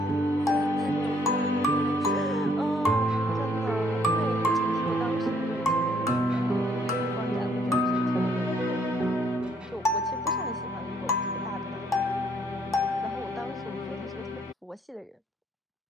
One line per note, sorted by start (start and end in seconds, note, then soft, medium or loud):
0.00 2.83 G2 medium
0.00 2.84 G2 medium
0.00 2.84 D3 medium
0.00 2.84 B3 medium
0.00 0.44 A5 medium
0.09 0.87 D3 medium
0.47 2.04 D4 medium
0.47 1.30 G5 medium
0.88 1.66 D3 soft
1.26 2.82 B3 medium
1.26 1.68 B5 medium
1.65 2.44 D3 medium
1.65 2.07 D6 medium
2.05 2.84 G3 medium
2.05 2.82 B5 medium
2.46 2.85 D3 soft
2.85 6.05 A2 medium
2.85 6.06 A2 medium
2.85 7.70 E3 medium
2.85 6.06 C4 medium
2.85 4.10 C6 loud
3.27 4.05 E3 medium
3.67 5.24 A4 medium
4.05 4.84 E3 medium
4.05 4.47 D6 loud
4.45 6.05 E4 medium
4.45 5.63 C6 medium
4.86 5.66 E3 medium
5.26 6.06 C4 medium
5.66 6.07 E3 soft
5.66 6.09 C6 medium
6.07 7.69 B2 medium
6.07 9.39 B2 medium
6.07 7.72 G3 medium
6.07 7.72 B3 medium
6.07 6.88 E6 loud
6.50 7.30 G3 medium
6.89 7.71 B4 medium
6.89 7.75 E6 medium
7.31 7.72 G3 soft
7.72 9.38 B2 medium
7.72 9.40 F#3 medium
7.72 9.41 D#4 medium
7.72 8.96 D#6 medium
8.15 8.99 F#3 soft
8.58 9.40 B4 medium
9.00 9.41 F#3 soft
9.41 14.54 E2 medium
9.41 12.69 B2 medium
9.41 14.54 G3 medium
9.85 10.27 A5 medium
10.27 11.08 B5 medium
11.09 11.94 B5 loud
11.92 12.72 G5 medium
12.74 14.54 C3 medium
12.74 13.90 G5 medium